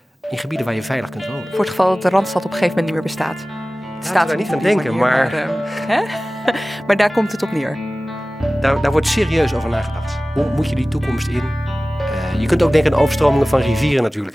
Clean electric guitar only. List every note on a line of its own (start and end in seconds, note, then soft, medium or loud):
0.54 2.51 D2 soft
1.20 3.17 F4 soft
1.52 2.18 A3 soft
1.86 3.50 A2 soft
2.18 3.49 A3 soft
2.51 4.48 D2 medium
3.17 5.14 F4 soft
3.49 4.15 A3 soft
3.83 5.47 A2 soft
4.16 5.47 A3 soft
4.49 6.44 D2 soft
5.15 6.78 F4 soft
5.47 6.12 A3 soft
5.79 7.43 A2 soft
6.12 7.42 A3 soft
6.44 8.40 D2 soft
7.10 8.41 F4 soft
7.42 8.07 A3 soft
7.75 8.41 A2 medium
8.08 8.43 A3 soft
8.40 10.04 G2 medium
9.06 10.69 G4 soft
9.39 10.03 D4 soft
9.72 11.35 G3 soft
10.05 11.33 D4 soft
10.37 12.00 G2 medium
11.03 12.33 G4 soft
11.35 11.99 D4 soft
11.67 12.33 G3 medium
12.00 12.33 D4 medium
12.32 13.92 A2 medium
12.98 13.92 A4 soft
13.31 13.92 E4 soft
13.63 13.92 A3 soft